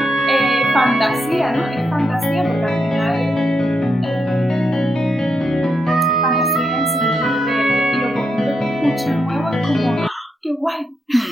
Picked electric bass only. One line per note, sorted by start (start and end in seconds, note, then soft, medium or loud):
0.00 0.32 C#2 medium
0.40 0.59 C#2 medium
0.63 0.82 C#2 medium
0.86 1.05 C#2 medium
1.09 1.27 C#2 medium
1.32 1.50 C#2 medium
1.55 1.73 C#2 medium
1.77 2.14 A1 medium
2.22 2.41 A1 medium
2.46 2.64 A1 medium
2.69 2.87 A1 medium
2.91 3.10 A1 medium
3.14 3.32 A1 medium
3.37 3.55 A1 medium
3.59 3.78 A1 medium
3.82 4.01 B1 medium
4.05 4.23 B1 medium
4.27 4.46 B1 medium
4.50 4.69 B1 medium
4.73 4.92 B1 medium
4.95 5.14 B1 medium
5.18 5.37 A1 medium
5.41 5.60 D#2 medium
5.63 5.82 E2 medium
5.87 6.06 E2 medium
6.10 6.28 E2 medium
6.33 6.51 E2 medium
6.56 6.74 E2 loud
6.78 6.97 E2 medium
7.01 7.20 D#2 medium
7.24 7.61 C#2 medium
7.69 7.88 C#2 medium
7.92 8.11 C#2 medium
8.15 8.34 C#2 medium
8.38 8.57 C#2 medium
8.60 8.79 C#2 medium
8.84 9.02 C#2 medium
9.06 9.44 A1 medium
9.52 9.71 A1 medium
9.75 9.93 A1 medium
9.97 10.07 A1 medium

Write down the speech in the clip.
eh, fantasía, ¿no? Es fantasía porque al final eh, fantasía en el sentido de lo poquito que escucho nuevo es como, ¡Ah, ¡qué guay!